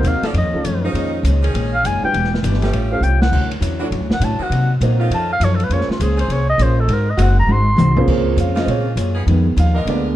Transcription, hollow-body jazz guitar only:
0.05 0.25 C3 medium
0.05 0.26 F#3 medium
0.05 0.26 A#3 medium
0.05 0.26 D#4 medium
0.35 0.55 F2 soft
0.35 0.55 D#3 medium
0.35 0.56 A3 soft
0.35 0.56 C#4 medium
0.65 0.85 F2 medium
0.65 0.85 D#3 medium
0.65 0.85 A3 medium
0.65 0.86 C#4 medium
0.94 1.14 A#2 medium
0.94 1.15 D#3 medium
0.94 1.15 G#3 medium
0.94 1.15 C#4 medium
1.25 1.45 A#2 medium
1.25 1.45 D#3 medium
1.25 1.45 G#3 medium
1.25 1.45 C#4 medium
1.54 1.74 A#2 soft
1.54 1.74 D#3 medium
1.54 1.75 G#3 medium
1.54 1.75 C#4 medium
1.85 2.04 A#2 medium
1.85 2.05 D#3 medium
1.85 2.05 G#3 medium
1.85 2.05 C#4 medium
2.14 2.34 E3 soft
2.14 2.34 B3 soft
2.14 2.34 D4 medium
2.14 2.35 G4 medium
2.43 2.63 E3 medium
2.43 2.63 B3 medium
2.43 2.64 D4 medium
2.43 2.64 G4 medium
2.72 2.92 A2 soft
2.72 2.93 G3 soft
2.72 2.93 C#4 medium
2.72 2.93 F4 medium
3.03 3.23 A2 medium
3.03 3.23 G3 medium
3.03 3.23 C#4 medium
3.03 3.23 F4 medium
3.31 3.52 D3 soft
3.31 3.52 F#3 soft
3.31 3.53 C#4 soft
3.31 3.53 E4 medium
3.61 3.81 D3 medium
3.61 3.81 F#3 medium
3.61 3.81 C#4 medium
3.61 3.82 E4 medium
3.91 4.11 D3 medium
3.91 4.12 F#3 medium
3.91 4.12 C#4 medium
3.91 4.12 E4 medium
4.20 4.41 D3 medium
4.20 4.41 F#3 medium
4.20 4.41 C#4 medium
4.20 4.42 E4 medium
4.51 4.71 C3 soft
4.51 4.71 F#3 soft
4.51 4.72 A#3 soft
4.51 4.72 D#4 medium
4.82 5.01 C3 medium
4.82 5.02 F#3 medium
4.82 5.02 A#3 medium
4.82 5.02 D#4 medium
5.12 5.31 F3 soft
5.12 5.32 C#4 medium
5.12 5.32 D#4 medium
5.12 5.32 A4 medium
5.42 5.61 F3 medium
5.42 5.61 C#4 medium
5.42 5.62 D#4 medium
5.42 5.62 A4 medium
5.72 5.91 A#3 medium
5.72 5.91 C#4 soft
5.72 5.91 G#4 medium
5.72 5.92 C5 medium
6.01 6.20 A#3 medium
6.01 6.20 C#4 medium
6.01 6.21 G#4 medium
6.01 6.21 C5 medium
6.30 6.50 A#3 soft
6.30 6.50 C#4 medium
6.30 6.51 G#4 soft
6.30 6.51 C5 medium
6.59 6.79 A#3 medium
6.59 6.79 C#4 medium
6.59 6.79 G#4 medium
6.59 6.80 C5 medium
6.89 7.09 G#3 medium
6.89 7.09 D#4 medium
6.89 7.10 F#4 medium
6.89 7.10 C5 medium
7.20 7.39 G#3 medium
7.20 7.39 D#4 medium
7.20 7.40 F#4 medium
7.20 7.40 C5 medium
7.48 7.68 G#3 soft
7.48 7.69 D#4 medium
7.48 7.69 F#4 medium
7.48 7.69 C5 medium
7.78 7.98 G#3 medium
7.78 7.98 D#4 medium
7.78 7.99 F#4 medium
7.78 7.99 C5 medium
8.07 8.27 A#3 medium
8.07 8.28 F4 medium
8.07 8.29 G#4 medium
8.07 8.29 C#5 medium
8.36 8.57 A#3 medium
8.36 8.57 F4 medium
8.36 8.58 G#4 medium
8.36 8.58 C#5 medium
8.66 8.87 A#3 medium
8.66 8.87 F4 soft
8.66 8.87 G#4 medium
8.66 8.88 C#5 medium
8.97 9.17 A#3 medium
8.97 9.17 F4 medium
8.97 9.17 G#4 medium
8.97 9.17 C#5 medium
9.26 9.46 F3 medium
9.26 9.47 D#4 medium
9.26 9.47 G#4 medium
9.26 9.47 B4 medium
9.57 9.77 F3 medium
9.57 9.77 D#4 medium
9.57 9.77 G#4 medium
9.57 9.77 B4 medium
9.86 10.06 A#3 medium
9.86 10.07 D4 medium
9.86 10.07 G#4 soft
9.86 10.07 B4 medium

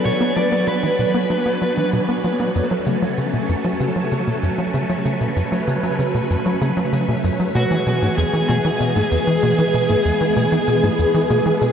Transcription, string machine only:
0.00 7.51 F#3 medium
0.00 2.51 B3 medium
0.00 2.51 D4 medium
0.00 2.51 B4 medium
2.55 7.51 A3 medium
2.55 7.51 C#4 medium
2.55 5.03 A4 medium
5.05 7.53 B4 medium
7.55 11.72 E3 medium
7.55 11.72 G#3 medium
7.55 11.72 B3 medium
7.55 11.72 G#4 medium

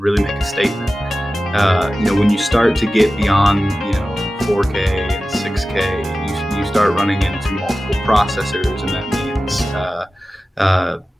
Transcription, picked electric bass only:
0.17 0.38 C#2 medium
0.65 0.85 A#2 medium
1.00 1.36 C#2 medium
1.36 1.77 F2 medium
1.82 2.03 C#2 medium
2.05 2.26 G#1 medium
2.52 2.73 D#2 loud
3.00 3.31 C#2 medium
3.35 3.66 C#2 medium
3.70 3.80 D#2 medium
3.93 4.14 C#2 medium
4.16 4.27 A#1 medium
4.40 4.50 A#1 loud
4.63 4.84 C#2 medium
4.87 5.07 C#2 loud
5.34 5.54 G2 medium
5.69 6.04 C#2 medium
6.04 6.46 D#2 medium
6.51 6.72 C#2 medium
6.75 6.96 F2 medium
7.21 7.43 C#2 medium
7.70 8.01 C2 medium
8.04 8.36 C2 medium
8.41 8.51 C#2 medium
8.64 8.85 C2 medium
8.89 8.99 G#1 medium
9.12 9.23 G#1 medium
9.36 9.57 C2 medium
9.60 9.82 C#2 medium

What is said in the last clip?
really make a statement. Uh, you know when you start to get beyond you know 4k and 6k you, you start running into multiple processors and that means uh, uh